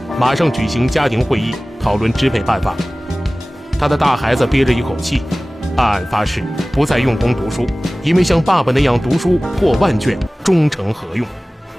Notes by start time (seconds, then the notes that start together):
Already playing: D#2 A#3 D#4 F4 G4 D5
0.08 A#3 D#4 F4 G4 D5, muted clean electric guitar stroke
0.25 muted clean electric guitar stroke, cross-stick, closed hi-hat, high conga
0.40 A#3 D#4 F4 G4 D5, muted clean electric guitar stroke
0.57 D#2 G3 D4 F4, closed hi-hat, muted conga, high conga
0.72 muted clean electric guitar stroke, cross-stick, low conga
0.88 muted clean electric guitar stroke, kick, closed hi-hat, muted conga
1.03 muted clean electric guitar stroke
1.21 F2, kick, closed hi-hat, muted conga
1.34 D#3 G3 D4 F4, high conga
1.52 cross-stick, closed hi-hat
1.67 muted clean electric guitar stroke
1.82 D2 G3 D4 G4, kick, open hi-hat, low conga
1.98 muted clean electric guitar stroke
2.13 D#2 C4 D4 D#4 F4 G4 D5 F6, kick, closed hi-hat, muted conga, low conga
2.46 closed hi-hat, muted conga, high conga
2.61 muted clean electric guitar stroke, kick
2.77 muted clean electric guitar stroke, snare, closed hi-hat, high conga
2.92 muted clean electric guitar stroke
3.08 F2 C4 D4 G4, closed hi-hat, muted conga, high conga
3.25 muted clean electric guitar stroke, kick, snare, closed hi-hat
3.40 muted clean electric guitar stroke, closed hi-hat, muted conga
3.56 muted clean electric guitar stroke
3.73 D#2, kick, closed hi-hat
3.87 C4 D4 G4, closed hi-hat, high conga
4.02 C4 D4 G4, muted fingered electric bass stroke, snare, closed hi-hat
4.20 D2
4.35 C4 D#4 F4 G4 F5, muted clean electric guitar stroke, closed hi-hat, muted conga, low conga
4.50 D2, muted clean electric guitar stroke, kick
4.66 D#2 A3 A#3 C4 C#4 D#4 F#4 C#5, kick, closed hi-hat, muted conga, low conga
4.75 A#3 C#4 G4
4.99 closed hi-hat, muted conga, high conga
5.14 muted clean electric guitar stroke, kick
5.29 muted clean electric guitar stroke, snare, closed hi-hat, high conga
5.45 muted clean electric guitar stroke
5.61 D#2 A#3 C#4 G4, closed hi-hat, high conga
5.76 muted clean electric guitar stroke, kick, snare, closed hi-hat
5.92 G6, muted clean electric guitar stroke, closed hi-hat
6.09 muted clean electric guitar stroke
6.26 D#2, kick, closed hi-hat, muted conga
6.41 D#3 A#3 C#4 G4, high conga
6.58 snare, closed hi-hat
6.72 muted clean electric guitar stroke, kick
6.89 G1 A#3 C#4 D#4 G4 A#4 C#5, closed hi-hat, low conga
7.04 muted clean electric guitar stroke
7.19 G#1 G#3 A#3 C4 D#4 G4 A#4, kick, closed hi-hat, low conga
7.52 C7, closed hi-hat, high conga
7.67 muted clean electric guitar stroke, kick
7.83 muted clean electric guitar stroke, snare, closed hi-hat, high conga
7.98 muted clean electric guitar stroke
8.15 A#1 A#3 C4 G4, closed hi-hat, muted conga, high conga
8.31 muted clean electric guitar stroke, kick, snare, closed hi-hat
8.46 muted clean electric guitar stroke, closed hi-hat, muted conga
8.63 muted clean electric guitar stroke
8.79 G#1, kick, closed hi-hat
8.94 A#3 C4 G4, high conga
9.10 A#3 C4 G4, muted fingered electric bass stroke, snare, closed hi-hat
9.27 G1
9.41 G#3 C4 D#4 G4 A#4, muted clean electric guitar stroke, open hi-hat, low conga
9.58 E1, muted clean electric guitar stroke, kick
9.72 F1 G#3 C4 D#4 F4 G#4 C5, kick, closed hi-hat, low conga
10.05 closed hi-hat, muted conga, high conga
10.21 muted clean electric guitar stroke, kick